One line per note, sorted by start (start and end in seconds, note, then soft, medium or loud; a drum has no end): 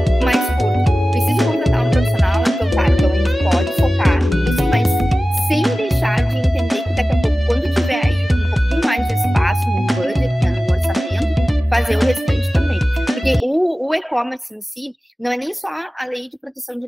0.00 0.45 F#4 medium
0.00 0.46 G#4 medium
0.00 0.46 B4 medium
0.00 0.46 D5 medium
0.00 0.36 E5 loud
0.07 0.29 B1 medium
0.07 kick medium
0.07 closed hi-hat medium
0.21 0.31 B3 loud
0.21 0.29 E4 medium
0.21 0.31 B4 loud
0.21 closed hi-hat medium
0.33 0.54 B3 loud
0.33 0.43 D4 medium
0.33 0.54 B4 loud
0.33 0.83 F#5 loud
0.33 snare loud
0.33 clap medium
0.33 closed hi-hat loud
0.49 0.58 D2 medium
0.60 0.73 G#2 loud
0.60 0.80 F#4 medium
0.60 0.80 G#4 medium
0.60 0.80 B4 medium
0.60 0.81 D5 medium
0.60 muted clean electric guitar stroke soft
0.60 closed hi-hat medium
0.75 0.85 G2 loud
0.75 0.82 B3 medium
0.86 1.30 F#2 loud
0.86 1.27 E4 medium
0.86 0.96 F#4 medium
0.86 1.27 G#4 medium
0.86 1.27 A4 medium
0.86 1.27 C#5 medium
0.86 1.42 G#5 loud
0.86 kick loud
0.86 closed hi-hat medium
1.13 muted clean electric guitar stroke medium
1.13 closed hi-hat medium
1.28 1.51 A2 loud
1.28 1.35 B3 medium
1.39 2.17 E4 medium
1.39 2.17 G#4 medium
1.39 2.17 A4 medium
1.39 2.18 C#5 medium
1.39 1.92 E5 loud
1.39 muted clean electric guitar stroke soft
1.39 snare loud
1.39 clap medium
1.39 closed hi-hat medium
1.54 1.62 C#4 medium
1.66 1.95 B2 loud
1.66 1.75 C#4 medium
1.66 kick medium
1.66 closed hi-hat medium
1.92 2.15 A2 loud
1.92 2.02 B3 loud
1.92 2.69 E5 loud
1.92 kick loud
1.92 closed hi-hat loud
2.08 muted clean electric guitar stroke soft
2.19 2.42 E2 medium
2.19 kick medium
2.19 closed hi-hat medium
2.34 2.41 E4 medium
2.34 closed hi-hat medium
2.46 2.55 C#4 medium
2.46 snare loud
2.46 clap loud
2.46 closed hi-hat loud
2.61 2.71 F#2 medium
2.69 2.85 D2 loud
2.69 3.37 E4 medium
2.69 3.37 F#4 medium
2.69 3.37 B4 medium
2.69 2.80 C5 medium
2.69 2.99 D5 loud
2.69 muted clean electric guitar stroke soft
2.69 closed hi-hat medium
2.79 3.41 C#5 loud
2.87 2.97 D#2 medium
2.87 2.95 B3 medium
2.87 kick loud
2.99 3.34 D2 loud
2.99 3.08 D4 loud
2.99 3.24 D5 loud
2.99 kick loud
2.99 closed hi-hat medium
3.25 4.02 C#5 medium
3.25 muted clean electric guitar stroke soft
3.25 closed hi-hat medium
3.40 3.63 E2 medium
3.40 3.48 D4 medium
3.52 4.05 E4 medium
3.52 4.04 F#4 medium
3.52 4.04 B4 medium
3.52 4.05 C#5 medium
3.52 muted clean electric guitar stroke soft
3.52 snare loud
3.52 clap medium
3.52 closed hi-hat medium
3.67 3.74 E4 medium
3.67 closed hi-hat medium
3.78 4.01 F#2 medium
3.78 3.88 E4 medium
3.78 kick medium
3.78 closed hi-hat medium
4.05 4.28 E2 loud
4.05 4.49 D4 medium
4.05 4.15 D4 loud
4.05 4.49 F#4 medium
4.05 4.49 G#4 medium
4.05 4.49 B4 medium
4.05 4.13 C#5 medium
4.05 kick loud
4.05 snare medium
4.05 closed hi-hat loud
4.20 muted clean electric guitar stroke soft
4.20 snare medium
4.32 4.54 B1 medium
4.32 4.81 B4 medium
4.32 closed hi-hat medium
4.32 high tom medium
4.46 4.54 B3 medium
4.46 closed hi-hat medium
4.46 high tom medium
4.58 4.71 A1 loud
4.58 4.80 C#4 medium
4.58 4.68 C#4 medium
4.58 4.80 E4 medium
4.58 4.80 G#4 medium
4.58 4.80 B4 medium
4.58 5.12 F#5 medium
4.58 closed hi-hat loud
4.58 mid tom medium
4.73 4.83 A2 medium
4.73 mid tom medium
4.84 5.05 C#4 medium
4.84 5.05 E4 medium
4.84 5.05 G#4 medium
4.84 5.05 B4 medium
4.84 muted clean electric guitar stroke soft
4.84 floor tom loud
4.84 open hi-hat medium
5.00 5.10 G1 loud
5.00 5.07 B3 medium
5.00 floor tom medium
5.11 5.55 F#2 loud
5.11 5.21 F#4 medium
5.11 5.67 G#5 medium
5.11 kick loud
5.11 closed hi-hat medium
5.37 muted clean electric guitar stroke soft
5.37 closed hi-hat medium
5.53 5.75 A2 medium
5.53 5.60 B3 medium
5.64 6.18 E5 medium
5.64 muted clean electric guitar stroke soft
5.64 snare loud
5.64 clap medium
5.64 closed hi-hat medium
5.79 5.87 C#4 medium
5.91 6.19 B2 medium
5.91 6.00 C#4 medium
5.91 kick medium
5.91 closed hi-hat medium
6.18 6.40 A2 medium
6.18 6.27 B3 medium
6.18 7.25 E5 medium
6.18 kick loud
6.18 closed hi-hat medium
6.33 muted clean electric guitar stroke soft
6.44 6.66 E2 medium
6.44 kick medium
6.44 closed hi-hat medium
6.59 6.66 E4 medium
6.59 closed hi-hat medium
6.71 6.80 C#4 medium
6.71 snare loud
6.71 clap medium
6.71 closed hi-hat medium
6.86 6.96 F#2 medium
6.97 7.10 D2 loud
6.97 muted clean electric guitar stroke soft
6.97 closed hi-hat medium
7.12 7.22 D#2 medium
7.12 7.19 B3 medium
7.12 kick medium
7.24 7.59 D2 loud
7.24 7.33 D4 medium
7.24 7.50 D5 medium
7.24 kick medium
7.24 closed hi-hat medium
7.50 8.33 D5 medium
7.50 muted clean electric guitar stroke soft
7.50 closed hi-hat medium
7.65 7.88 E2 medium
7.65 7.73 C#4 medium
7.77 muted clean electric guitar stroke soft
7.77 snare medium
7.77 clap medium
7.77 closed hi-hat medium
7.91 7.99 D4 medium
8.03 8.26 F#2 loud
8.03 8.13 D4 medium
8.03 kick medium
8.03 closed hi-hat medium
8.30 8.52 E2 loud
8.30 8.39 B3 medium
8.30 8.56 B4 medium
8.30 kick loud
8.30 closed hi-hat medium
8.45 muted clean electric guitar stroke soft
8.56 8.79 B1 medium
8.56 8.84 B4 medium
8.56 kick medium
8.56 closed hi-hat medium
8.71 8.79 E4 medium
8.71 closed hi-hat medium
8.83 8.93 D4 medium
8.83 9.37 F#5 medium
8.83 snare loud
8.83 clap medium
8.83 closed hi-hat medium
8.98 9.08 D2 medium
9.10 9.22 G#2 medium
9.10 muted clean electric guitar stroke soft
9.10 closed hi-hat medium
9.24 9.35 G2 medium
9.24 9.32 B3 medium
9.36 9.79 F#2 loud
9.36 9.45 F#4 medium
9.36 9.91 G#5 loud
9.36 kick loud
9.36 closed hi-hat medium
9.62 muted clean electric guitar stroke soft
9.62 closed hi-hat medium
9.77 10.00 A2 medium
9.77 9.85 B3 medium
9.89 10.39 E5 medium
9.89 muted clean electric guitar stroke soft
9.89 snare loud
9.89 clap medium
9.89 closed hi-hat medium
10.04 10.11 C#4 medium
10.15 10.44 B2 medium
10.15 10.25 C#4 medium
10.15 kick medium
10.15 closed hi-hat medium
10.42 10.65 A2 medium
10.42 10.52 B3 medium
10.42 11.49 E5 loud
10.42 kick loud
10.42 closed hi-hat medium
10.57 muted clean electric guitar stroke soft
10.69 10.91 E2 medium
10.69 kick medium
10.69 closed hi-hat medium
10.83 10.92 E4 medium
10.83 closed hi-hat medium
10.95 11.05 C#4 medium
10.95 snare loud
10.95 clap medium
10.95 closed hi-hat medium
11.11 11.20 F#2 medium
11.22 11.35 D2 medium
11.22 muted clean electric guitar stroke soft
11.22 closed hi-hat medium
11.37 11.47 D#2 medium
11.37 11.45 B3 medium
11.37 kick medium
11.48 11.84 D2 loud
11.48 11.58 D4 medium
11.48 11.57 D5 medium
11.48 kick loud
11.48 closed hi-hat medium
11.75 12.25 D5 medium
11.75 muted clean electric guitar stroke soft
11.75 closed hi-hat medium
11.90 12.13 E2 medium
11.90 11.98 C#4 medium
12.01 muted clean electric guitar stroke soft
12.01 snare medium
12.01 clap medium
12.01 closed hi-hat medium
12.17 12.24 D4 medium
12.17 closed hi-hat medium
12.28 12.51 F#2 medium
12.28 12.38 D4 medium
12.28 12.54 C#5 medium
12.28 kick medium
12.28 closed hi-hat medium
12.55 12.77 E2 loud
12.55 12.64 E4 medium
12.55 12.81 B4 loud
12.55 kick loud
12.55 closed hi-hat medium
12.70 muted clean electric guitar stroke soft
12.81 13.04 B1 medium
12.81 13.09 B4 medium
12.81 kick medium
12.81 closed hi-hat medium
12.96 13.04 E4 medium
12.96 closed hi-hat medium
13.08 13.17 D4 medium
13.08 13.40 E5 medium
13.08 snare loud
13.08 clap medium
13.08 closed hi-hat medium
13.23 13.33 D2 medium
13.34 13.40 G#2 medium
13.34 muted clean electric guitar stroke soft
13.34 kick medium
13.34 closed hi-hat medium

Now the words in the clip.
mais curto, preciso contratar um profissional, então tá, então a gente pode focar nisso, mas sem deixar de entender que daqui a pouco, quando tiver aí um pouquinho mais de espaço num budget, né, num orçamento, fazer o restante também. Porque o, o e-commerce em si não é nem só a lei de proteção de